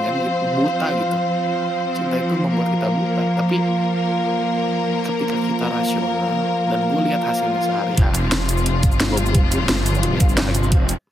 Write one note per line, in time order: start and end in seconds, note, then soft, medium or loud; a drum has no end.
0.00 7.94 F3 medium
0.00 2.45 C4 medium
0.00 2.47 F4 medium
0.00 2.47 C5 medium
0.00 2.47 F5 medium
2.49 7.94 A#3 medium
2.49 5.06 F4 medium
2.49 7.95 A#4 medium
2.49 5.06 C5 medium
2.49 5.06 F5 medium
5.23 7.95 F4 medium
5.23 7.95 C5 medium
5.23 7.95 F5 medium
7.29 swell medium
7.97 8.30 F1 loud
7.97 10.99 C3 medium
7.97 10.99 F3 medium
7.97 8.03 F4 medium
7.97 10.71 F4 medium
7.97 8.03 C5 medium
7.97 8.03 F5 medium
7.97 kick loud
7.97 closed hi-hat loud
8.15 closed hi-hat medium
8.15 cabasa medium
8.32 8.82 F1 loud
8.32 snare loud
8.32 closed hi-hat loud
8.49 closed hi-hat medium
8.49 cabasa medium
8.57 cabasa soft
8.66 closed hi-hat loud
8.83 9.33 G1 medium
8.83 8.89 F4 medium
8.83 8.89 C5 medium
8.83 8.89 F5 medium
8.83 kick loud
8.83 closed hi-hat medium
8.83 cabasa medium
8.92 cabasa soft
9.00 snare loud
9.00 closed hi-hat medium
9.17 closed hi-hat medium
9.17 cabasa medium
9.26 cabasa soft
9.35 9.68 F1 loud
9.35 9.40 F4 medium
9.35 9.40 C5 medium
9.35 9.40 F5 medium
9.35 kick loud
9.35 closed hi-hat loud
9.52 closed hi-hat medium
9.52 cabasa medium
9.69 10.19 G1 loud
9.69 snare loud
9.69 closed hi-hat loud
9.86 open hi-hat medium
9.86 cabasa medium
9.95 cabasa soft
10.03 closed hi-hat loud
10.20 10.70 G1 loud
10.20 10.26 F4 medium
10.20 10.26 C5 medium
10.20 10.26 F5 medium
10.20 kick loud
10.20 closed hi-hat medium
10.20 cabasa medium
10.29 cabasa soft
10.37 snare loud
10.37 closed hi-hat loud
10.55 closed hi-hat medium
10.55 cabasa medium
10.63 cabasa soft
10.72 10.99 F1 loud
10.72 10.99 C4 medium
10.72 10.77 F4 medium
10.72 10.77 C5 medium
10.72 10.77 F5 medium
10.72 kick loud
10.72 closed hi-hat loud
10.89 closed hi-hat medium
10.89 cabasa medium